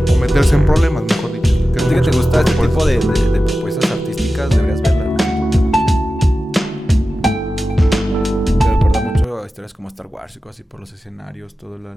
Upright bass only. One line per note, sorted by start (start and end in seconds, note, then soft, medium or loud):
0.00 0.25 E1 loud
0.29 0.40 E1 medium
0.43 0.71 F#1 medium
1.44 1.72 D#1 medium
1.79 2.98 E1 loud
3.02 3.13 E1 medium
3.16 3.43 F#1 loud
4.18 4.46 C#2 medium
4.52 5.70 D2 loud
5.75 5.86 C#2 medium
5.88 6.16 D2 loud
6.90 7.18 F#1 loud
7.25 8.43 G1 loud
8.48 8.61 E1 medium
8.61 8.89 G1 loud